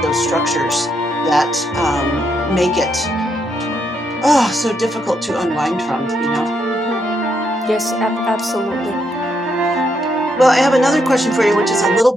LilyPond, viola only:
\new Staff \with { instrumentName = "Viola" } { \time 4/4 \key bes \major \tempo 4 = 141 f'8 d'8 f'8 d'8 f'8 d'8 f'8 d'8 | f'8 d'8 f'8 d'8 bes8 c'8 a8 c'8 | d'8 bes8 d'8 bes8 d'8 bes8 d'8 bes8 | bes1 |
a2 bes2 | f1 | e2 f2 | }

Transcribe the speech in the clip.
those structures that um, make it oh so difficult to unwind from. You know. Mm-hmm. Yes, ab- absolutely. Well, I have another question for you, which is a little